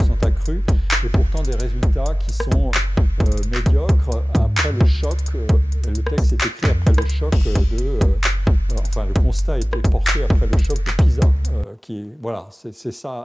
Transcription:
0.00 F#1, kick, closed hi-hat
0.23 F#1, kick, closed hi-hat
0.46 closed hi-hat
0.68 F#1, kick, closed hi-hat
0.91 clap, closed hi-hat
1.14 F#1, kick
1.37 closed hi-hat
1.45 closed hi-hat
1.52 closed hi-hat
1.60 closed hi-hat
1.83 F#1, kick, closed hi-hat
2.06 closed hi-hat
2.29 A1, closed hi-hat
2.40 cross-stick
2.52 F#1, kick, closed hi-hat
2.74 clap, closed hi-hat
2.97 F#1, kick
3.20 F#1, kick, closed hi-hat
3.26 closed hi-hat
3.32 closed hi-hat
3.37 closed hi-hat
3.43 F1, closed hi-hat
3.55 clap
3.66 C#2, kick, closed hi-hat
3.89 C#2, kick, closed hi-hat
4.12 closed hi-hat
4.35 G#2, kick, closed hi-hat
4.57 D2, clap, closed hi-hat
4.69 G#2
4.81 C#2, kick
5.03 closed hi-hat
5.11 closed hi-hat
5.19 closed hi-hat
5.26 closed hi-hat
5.49 C#2, kick, closed hi-hat
5.72 closed hi-hat
5.84 closed hi-hat
5.95 closed hi-hat
6.07 cross-stick
6.18 B1, kick, closed hi-hat, open hi-hat
6.29 closed hi-hat
6.41 clap, closed hi-hat
6.64 F2, kick, clap
6.87 C#2, kick, closed hi-hat
6.94 cross-stick, closed hi-hat
7.02 closed hi-hat
7.09 closed hi-hat
7.32 F#1, kick, closed hi-hat, crash
7.55 F#1, kick, closed hi-hat
7.78 closed hi-hat
8.01 F#1, kick, closed hi-hat
8.24 clap, closed hi-hat
8.47 F#1, kick
8.70 closed hi-hat
8.78 closed hi-hat
8.85 closed hi-hat
8.93 closed hi-hat
9.16 F#1, kick, closed hi-hat
9.39 closed hi-hat
9.61 A1, closed hi-hat
9.73 cross-stick
9.84 F#1, kick, closed hi-hat
10.07 clap, closed hi-hat
10.30 F#1, kick
10.53 F#1, kick, closed hi-hat
10.59 closed hi-hat
10.64 closed hi-hat
10.70 closed hi-hat
10.76 F1, closed hi-hat
10.87 clap
10.99 C#2, kick, closed hi-hat
11.22 C#2, kick, closed hi-hat
11.45 closed hi-hat

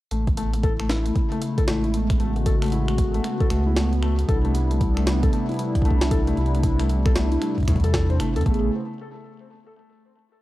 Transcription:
0.11 A1 C#3 G#3 A3 B3 E4, closed hi-hat
0.27 kick, closed hi-hat
0.37 A3, closed hi-hat
0.53 A3, closed hi-hat
0.63 A4, kick, closed hi-hat
0.80 A3, finger snap, closed hi-hat
0.89 E4, snare, closed hi-hat
1.06 A3, closed hi-hat
1.16 kick, closed hi-hat
1.32 A3, closed hi-hat
1.42 A3, closed hi-hat
1.58 A4, kick, closed hi-hat
1.68 A1 A3, snare, closed hi-hat
1.84 E4, closed hi-hat
1.94 A3, closed hi-hat
2.10 finger snap, kick, closed hi-hat
2.20 A1 A3 F#4, closed hi-hat
2.36 A3, closed hi-hat
2.46 A4, kick, closed hi-hat
2.62 A3, finger snap, closed hi-hat
2.64 closed hi-hat
2.66 closed hi-hat
2.68 closed hi-hat
2.70 closed hi-hat
2.72 E4, closed hi-hat
2.88 A3, finger snap, closed hi-hat
2.98 kick, closed hi-hat
3.14 A3, closed hi-hat
3.24 A3, finger snap, closed hi-hat
3.40 A4, kick, closed hi-hat
3.50 C#2 A3, finger snap, closed hi-hat
3.67 E4
3.76 A3, snare, closed hi-hat
3.93 closed hi-hat
4.03 A3, finger snap
4.19 A3, closed hi-hat
4.28 C2 C3 G3 D4 E4 A4, kick, closed hi-hat
4.45 A3, closed hi-hat
4.55 E4, closed hi-hat
4.71 A3, closed hi-hat
4.81 kick, closed hi-hat
4.97 A3, finger snap, closed hi-hat
5.07 A3, snare, closed hi-hat
5.23 A4, kick, closed hi-hat
5.33 A3, closed hi-hat
5.49 E4, closed hi-hat
5.52 closed hi-hat
5.54 closed hi-hat
5.57 closed hi-hat
5.59 A3, closed hi-hat
5.75 kick, closed hi-hat
5.82 C2 A3, kick, closed hi-hat
5.91 kick
6.01 A3, snare, closed hi-hat
6.11 A4, kick, closed hi-hat
6.27 A3, closed hi-hat
6.37 C2 E4, closed hi-hat
6.46 closed hi-hat
6.53 A3, closed hi-hat
6.63 kick, closed hi-hat
6.80 A3, finger snap, closed hi-hat
6.90 A3, closed hi-hat
7.06 A4, finger snap, kick, closed hi-hat
7.16 A3, snare, closed hi-hat
7.32 E4, closed hi-hat
7.42 A3, finger snap, closed hi-hat
7.58 kick, closed hi-hat
7.60 kick, closed hi-hat
7.63 closed hi-hat
7.65 E2 A2, finger snap, kick, closed hi-hat
7.68 closed hi-hat
7.72 closed hi-hat
7.76 kick, closed hi-hat
7.80 closed hi-hat
7.84 A4, closed hi-hat
7.94 A4, kick, snare, closed hi-hat
8.10 C4, closed hi-hat
8.20 G1 A3, finger snap, closed hi-hat
8.36 E2 A4, closed hi-hat
8.41 closed hi-hat
8.46 A1 C#3 A3 B3 E4 G#4, kick, closed hi-hat
8.54 closed hi-hat

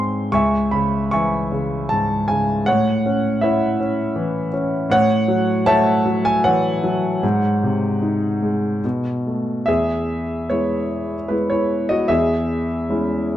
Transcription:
Already playing: G#2 C4 C#5 C6
0.32 C#2 E5 G#5 C#6
0.71 C#3 B5
1.11 E3 E5 G#5 C#6
1.52 C#3
1.89 G#2 A5
2.28 C#3 G#5
2.66 A2 C#5 F#5
3.06 C#4
3.41 E4 C#5 E5
3.80 C#4
4.16 E3
4.53 C#4
4.90 A2 C#5 F#5
5.28 F#3
5.66 A3 C#5 E5 A5
6.05 F#3
6.25 G#5
6.44 E3 C#5 F#5
6.84 F#3
7.23 G#2
7.63 C3
8.02 D#4
8.43 G#3
8.84 B2
9.27 A3
9.66 E2 G#4 E5
10.50 G#3 B3 E4 C#5
11.28 G#3 B3 E4 B4
11.50 E4 C#5
11.89 F#4 D#5
12.08 E2 G#4 E5
12.89 G#3 C#4 E4

